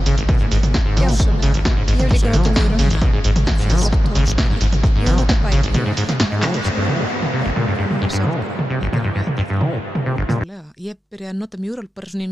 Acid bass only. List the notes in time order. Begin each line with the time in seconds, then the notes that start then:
0.06 C#3
0.18 G#1
0.29 B2
0.40 G#2
0.52 G#2
0.74 G#2
0.86 G#2
0.97 F#3
1.08 G#2
1.42 C#3
1.54 G#1
1.65 B2
1.77 G#2
1.88 G#2
2.11 G#2
2.22 G#2
2.33 F#3
2.45 G#2
2.79 C#3
2.91 G#1
3.02 B2
3.13 G#2
3.24 G#2
3.47 G#2
3.59 G#2
3.70 F#3
3.81 G#2
4.15 C#3
4.27 G#1
4.38 B2
4.50 G#2
4.61 G#2
4.84 G#2
4.95 G#2
5.06 F#3
5.18 G#2
5.52 C#3
5.63 G#1
5.74 B2
5.86 G#2
5.97 G#2
6.20 G#2
6.31 G#2
6.42 F#3
6.54 G#2
6.65 G2
6.77 G2
6.88 F3
6.99 G2
7.33 C3
7.45 G1
7.56 A#2
7.67 G2
7.79 G2
8.01 G2
8.13 G2
8.24 F3
8.36 G2
8.70 C3
8.81 G1
8.93 A#2
9.04 G2
9.15 G2
9.38 G2
9.49 G2
9.61 F3
9.72 G2
10.06 C3
10.18 G1
10.29 A#2
10.40 G2